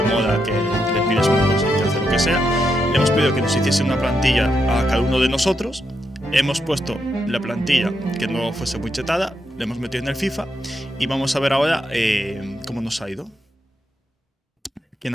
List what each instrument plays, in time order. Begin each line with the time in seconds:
Already playing: flute section D5
0.05 double bass section B1, cello section B2, french horn section G3, clarinet G4, viola section G4, violin section D5 G5
0.16 cello section B2, violin section B4
0.27 double bass section A1, cello section A2, bassoon C4, flute section C5, violin section F5, oboe F5
0.49 double bass section A1, cello section A2, french horn section F3, viola section F4, clarinet F4, violin section C5 F5
0.72 double bass section A1, cello section A2, flute section F5, violin section F5
0.95 double bass section A1, cello section A2, violin section C5
1.05 cello section A2, violin section F5
1.17 timpani G2, french horn section G3, bassoon B3, clarinet G4, viola section G4, flute section E5, oboe E5, violin section G5
1.28 cello section G2, violin section B4
1.40 double bass section G1, cello section G2, violin section E5
1.61 double bass section G1, cello section G2, french horn section A3, viola section A4, clarinet A4, violin section B4 A5
1.73 cello section G2, violin section E5
1.83 double bass section G1, cello section G2, french horn section G3, clarinet G4, viola section G4, violin section E5 G5
1.94 cello section G2, violin section B4
2.05 double bass section F1, cello section F2, bassoon A3, violin section D5, oboe D5, flute section F5
2.28 french horn section F3, viola section F4, clarinet F4, violin section F5
2.51 flute section D5
2.95 double bass section G1, cello section G2, timpani G2, french horn section A3, bassoon C4, viola section A4, clarinet A4, violin section C5 A5, flute section E5, oboe E5
3.19 french horn section G3, viola section G4, clarinet G4, violin section G5
3.41 double bass section G1, cello section G2, french horn section E3, bassoon B3, clarinet E4, viola section E4, violin section B4 E5, oboe D5
3.65 french horn section D3, viola section D4, clarinet D4, violin section D5
3.87 double bass section C2, cello section C3, french horn section D3, bassoon C4, viola section D4, clarinet D4, violin section D5 E5, oboe E5, flute section G5
4.35 french horn section C3, clarinet C4, viola section C4, violin section C5 E5
4.81 bassoon C4, oboe E5
5.76 double bass section C2
6.22 cello section D3, violin section G#4 C5 F5
6.45 cello section E3
6.68 double bass section C2, cello section F3, viola section C4
6.90 cello section C4
7.13 cello section G#3, viola section G#3, violin section G#4 C5 F5
7.35 cello section G3
7.59 double bass section C2, cello section F3, viola section A3
7.82 cello section G3
8.05 cello section F3, violin section G4 B4 D5
8.29 cello section E3
8.53 double bass section C2, cello section F3
8.77 cello section D3
9.01 cello section E3, viola section G3, violin section G4 B4 D5
9.27 cello section F3
9.51 double bass section C2, cello section C3, viola section G4, violin section C5 E5